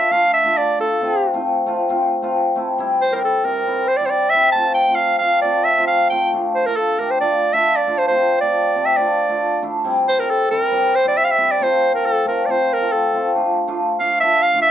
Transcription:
Already playing: clarinet E5
0.11 hammered dulcimer A3 D4 F4, clarinet F5
0.34 clarinet E5
0.44 hammered dulcimer A3 D4 F4
0.57 clarinet D5
0.79 hammered dulcimer A3 D4 F4, clarinet A4
1.01 hammered dulcimer A3 C4 F4
1.33 hammered dulcimer A3 C4 F4
1.66 hammered dulcimer A3 C4 F4
1.89 hammered dulcimer A3 C4 F4
2.22 hammered dulcimer A3 C4 F4
2.56 hammered dulcimer A3 C4 E4
2.78 hammered dulcimer G3 C4 E4
3.01 clarinet C5
3.12 hammered dulcimer G3 C4 E4, clarinet A#4 C5
3.17 clarinet A#4
3.25 clarinet A4
3.44 hammered dulcimer G3 C4 E4, clarinet A#4
3.66 hammered dulcimer G3 C4 E4
3.88 clarinet C5
3.97 hammered dulcimer G3 C4, clarinet D5
4.01 hammered dulcimer E4
4.06 clarinet C5
4.10 clarinet D5
4.30 hammered dulcimer G3, clarinet E5
4.34 hammered dulcimer C4 E4
4.53 hammered dulcimer A3 C4 F4, clarinet A5
4.74 clarinet G5
4.88 hammered dulcimer A3 C4 F4
4.95 clarinet F5
5.19 hammered dulcimer A3 C4 F4, clarinet F5
5.42 hammered dulcimer A3 C4 F4, clarinet D5
5.65 clarinet E5
5.77 hammered dulcimer A3 C4 F4
5.87 clarinet F5
6.10 hammered dulcimer A3 C4 F4, clarinet G5
6.33 hammered dulcimer A3 D4 F4
6.55 clarinet C5
6.66 hammered dulcimer A3 D4 F4, clarinet A#4
6.76 clarinet A4
6.98 hammered dulcimer A3 D4 G4, clarinet A#4
7.11 clarinet C5
7.21 hammered dulcimer A3 D4 F4, clarinet D5
7.54 hammered dulcimer A3 D4 F4, clarinet E5
7.76 clarinet D5
7.87 hammered dulcimer A3 D4 F4
7.98 clarinet C5
8.08 hammered dulcimer A3 C4 F4, clarinet C5
8.41 hammered dulcimer A3 C4 F4, clarinet D5
8.75 hammered dulcimer A3 C4 G4
8.86 clarinet E5
8.97 hammered dulcimer A3 D4 F4, clarinet D5
9.29 hammered dulcimer A3 D4 F4
9.62 hammered dulcimer A3 D4 E4
9.84 hammered dulcimer G3 C4 E4
10.08 clarinet C5
10.17 hammered dulcimer G3 C4 E4, clarinet A#4
10.30 clarinet A4
10.51 hammered dulcimer G3 C4 E4, clarinet A#4
10.72 hammered dulcimer G3 C4 E4
10.95 clarinet C5
11.05 hammered dulcimer G3 C4 E4, clarinet D5
11.18 clarinet E5
11.25 clarinet F5
11.31 clarinet E5
11.37 hammered dulcimer G3 C4 E4
11.52 clarinet D5
11.60 hammered dulcimer A3 C4 F4, clarinet C5
11.92 hammered dulcimer A3 C4 F4, clarinet A#4
12.06 clarinet A4
12.25 hammered dulcimer A3 C4 F4, clarinet A#4
12.46 hammered dulcimer A3 C4 F4, clarinet D5
12.51 clarinet C5
12.73 clarinet A#4
12.81 hammered dulcimer A3 C4 F4
12.92 clarinet A4
13.14 hammered dulcimer A3 C4 F4
13.35 hammered dulcimer A3 D4 F4
13.68 hammered dulcimer A3 D4 F4
14.00 hammered dulcimer A3 D4 F4, clarinet F5
14.20 hammered dulcimer A3 D4 F4, clarinet E5
14.43 clarinet F5
14.54 hammered dulcimer A3 D4 F4
14.62 clarinet E5

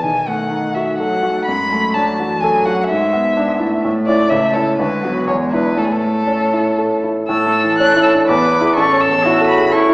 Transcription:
0.03 grand piano B1, cello D#3, violin G#5
0.27 grand piano A3, violin F#5
0.51 grand piano D#4
0.74 grand piano F#4, violin E5
0.98 cello F#3, grand piano A4, violin F#5
1.21 cello A3, grand piano F#4
1.45 grand piano F#2, cello G#3, violin B5
1.72 grand piano A3
1.94 cello F#3, grand piano D4, violin A5
2.17 cello E3, grand piano F#4
2.40 cello F#3, grand piano A4, violin G#5
2.65 grand piano F#4, violin F#5
2.81 violin F#5
2.87 grand piano G#2, cello G#3, violin E5
3.13 grand piano B3
3.35 cello G#3, grand piano D4
3.59 cello A3, grand piano E4
3.84 grand piano A2
4.07 grand piano C#4 E4, violin D5
4.30 grand piano C#2, cello A3, violin E5
4.54 grand piano C#4 E4, violin A4
4.78 grand piano D2, cello G#3, violin B4
5.03 cello F#3, grand piano B3 F#4
5.27 grand piano E2, cello G#3, violin C#5
5.52 grand piano D4 E4, violin B4
5.77 grand piano A2, cello A3, violin A4
5.85 violin G#4
5.92 violin A4
6.02 grand piano A3
6.27 grand piano C#4
6.53 grand piano E4
6.78 grand piano A4
7.04 grand piano E4
7.28 grand piano A2, cello A4, violin E6
7.46 grand piano A3
7.64 grand piano E3
7.79 grand piano C#4, violin F#6
7.96 grand piano E4
8.03 violin E6
8.13 grand piano D4
8.28 grand piano E2, cello B4, violin D6
8.45 grand piano B3
8.61 grand piano E4 G#4
8.75 grand piano A1, cello A4, violin C#6
8.93 grand piano C#4
9.01 violin E6
9.09 grand piano E2
9.24 grand piano E4, cello F#4
9.41 grand piano A4
9.48 violin B5
9.58 grand piano G#4
9.72 cello E4, grand piano A4, violin C#6
9.89 grand piano E4

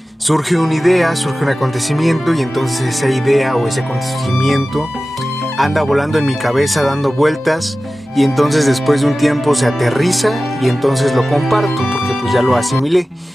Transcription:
0.53 cello C3, viola E4, violin G4 G5
0.90 violin A5
1.01 viola D4, violin A4 G5
1.25 viola C4
1.48 cello B2, viola D4, violin G4 D5
1.83 violin E5
1.95 violin F4 D5, viola G4
2.19 viola F4
2.40 viola E4, violin G4 G5
2.76 violin A5
2.87 viola D4, violin A4 G5
3.33 cello C3, violin G4 E5
3.68 violin F5
3.79 viola C4, violin E4 G5
4.15 violin C6
4.25 cello G2, violin D6
4.49 viola B3, violin G4
4.71 cello D2, violin B5
4.95 viola B3, violin G4
5.17 cello C3, violin C6
5.42 viola C4, violin E4
5.52 violin A5
5.63 cello G2, violin G5
5.88 viola C4, violin E4
6.10 cello A2, violin A5
6.34 viola C4, violin E4
6.46 violin B5
6.57 cello G2, violin A5
6.83 viola B3, violin F4
7.07 cello C3, violin C5
7.33 viola C4, violin E4
7.59 cello G2
7.84 viola C4, violin E4
8.09 cello C3, viola C4, violin E4 G5
8.45 violin A5
8.57 violin G5
9.03 cello B2, viola D4, violin D5
9.38 violin E5
9.48 viola B3, violin G4 D5
9.73 viola E4
9.94 viola D4, violin G4 G5
10.28 violin A5
10.40 violin G5
10.64 violin F5
10.86 cello C3, viola C4, violin A4 E5
11.22 violin F5
11.32 viola E4, violin G4 G5
11.67 violin C6
11.78 cello G2, viola B3, violin G4 D6
12.01 cello G2, viola B3, violin G4
12.25 cello G2, viola B3, violin G4 B5
12.48 cello G2, viola B3, violin G4
12.71 cello C3, viola C4, violin E4 C6

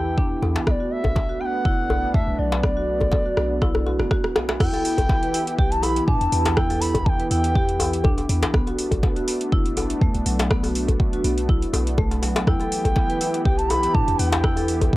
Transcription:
Already playing: 808-style bass E2, analog synth pad E3 B3 E4 G4, bansuri G5
0.18 marimba D4, kick
0.42 808-style bass E2, marimba B3, djembe tone
0.56 djembe slap
0.67 808-style bass B1, analog synth pad A3 B3 D4, marimba B3, bansuri E5, kick, cross-stick
0.71 bansuri D5
0.80 marimba F#4
0.92 bansuri E5
1.04 kick, djembe tone, djembe bass
1.15 kick, djembe slap, djembe tone
1.29 marimba F#4
1.41 marimba B3, bansuri G5
1.46 bansuri F#5
1.65 808-style bass F#1, marimba E4, kick
1.90 marimba B3, djembe tone, djembe bass
2.14 808-style bass E2, marimba A3, bansuri E5, kick
2.28 808-style bass B1
2.39 808-style bass B1, marimba F#3, bansuri D5
2.52 djembe slap
2.63 marimba B3, kick, cross-stick
2.77 marimba F#4
3.01 kick, djembe tone, djembe bass
3.12 kick, djembe slap, djembe tone
3.26 marimba F#4
3.37 808-style bass B1, marimba B3, cross-stick
3.62 marimba E4, kick, cross-stick, djembe tone
3.75 cross-stick, djembe bass
3.86 marimba F#4, djembe tone
4.00 808-style bass F#1, marimba B3, cross-stick
4.11 marimba F#4, kick, cross-stick
4.24 cross-stick
4.36 marimba B3, cross-stick, djembe slap, djembe tone
4.49 cross-stick, djembe slap
4.60 808-style bass E2, analog synth pad E3 B3 E4 G4, marimba E4, bansuri G5, kick, cross-stick, crash
4.73 marimba A4, closed hi-hat, djembe tone
4.85 open hi-hat
4.98 kick, closed hi-hat, djembe bass
5.09 kick, djembe slap
5.23 marimba B4, closed hi-hat
5.34 marimba E4, open hi-hat
5.47 closed hi-hat
5.58 808-style bass B1, marimba G4, bansuri G5, kick
5.71 bansuri A5, closed hi-hat
5.83 marimba E4, bansuri B5, open hi-hat, djembe tone
5.96 closed hi-hat
6.07 808-style bass A2, marimba D4, bansuri A5, kick
6.21 808-style bass E2, closed hi-hat
6.32 808-style bass E2, marimba B3, open hi-hat
6.45 closed hi-hat, djembe slap
6.56 marimba E4, bansuri G5, kick, cross-stick
6.70 marimba A4, open hi-hat, djembe tone
6.81 bansuri B5, open hi-hat
6.95 kick, closed hi-hat, djembe bass
7.05 bansuri G5 A5, kick
7.20 marimba B4, closed hi-hat
7.30 808-style bass E2, marimba E4, bansuri G5, open hi-hat
7.44 closed hi-hat
7.55 marimba G4, kick
7.69 closed hi-hat
7.80 marimba E4, open hi-hat, djembe tone
7.93 closed hi-hat
8.04 marimba D4, kick, djembe bass
8.18 closed hi-hat, djembe tone
8.29 808-style bass E2, marimba B3, open hi-hat, djembe tone
8.43 closed hi-hat, djembe slap
8.54 808-style bass B1, analog synth pad A3 B3 D4, marimba B3, kick, cross-stick
8.67 marimba F#4, closed hi-hat, djembe tone
8.79 open hi-hat
8.91 kick, closed hi-hat, djembe bass
9.03 kick, djembe slap
9.16 marimba F#4, closed hi-hat
9.28 marimba B3, open hi-hat
9.41 closed hi-hat
9.52 808-style bass F#1, marimba E4, kick
9.66 closed hi-hat
9.77 marimba B3, open hi-hat, djembe tone
9.90 closed hi-hat
10.01 808-style bass E2, marimba A3, kick
10.15 808-style bass B1, closed hi-hat
10.26 808-style bass B1, marimba F#3, open hi-hat
10.39 closed hi-hat, djembe slap
10.51 marimba B3, kick, cross-stick
10.63 marimba F#4, open hi-hat, djembe tone
10.75 open hi-hat
10.88 kick, closed hi-hat, djembe bass
11.00 kick
11.13 marimba F#4, closed hi-hat
11.24 808-style bass B1, marimba B3, open hi-hat
11.38 closed hi-hat
11.49 808-style bass B1, marimba E4, kick
11.62 closed hi-hat
11.73 808-style bass B1, marimba B3, open hi-hat, djembe tone
11.87 closed hi-hat
11.98 marimba A3, kick, djembe bass
12.11 closed hi-hat, djembe tone
12.22 marimba F#3, open hi-hat, djembe slap, djembe tone
12.36 closed hi-hat, djembe slap
12.47 808-style bass E2, analog synth pad E3 E4 G4, marimba E4, bansuri G5, kick, cross-stick
12.60 marimba A4, closed hi-hat, djembe tone
12.72 open hi-hat
12.85 kick, closed hi-hat, djembe bass
12.96 kick, djembe slap
13.10 marimba B4, closed hi-hat
13.21 marimba E4, open hi-hat
13.34 closed hi-hat
13.45 808-style bass B1, marimba G4, bansuri G5, kick
13.58 bansuri A5, closed hi-hat
13.69 marimba E4, bansuri B5, open hi-hat, djembe tone
13.83 closed hi-hat
13.94 808-style bass A2, marimba D4, bansuri A5, kick
14.08 808-style bass E2, closed hi-hat
14.19 808-style bass E2, marimba B3, bansuri G5, open hi-hat
14.32 closed hi-hat, djembe slap
14.44 marimba E4, kick, cross-stick
14.56 marimba A4, open hi-hat, djembe tone
14.68 open hi-hat
14.81 kick, closed hi-hat, djembe bass

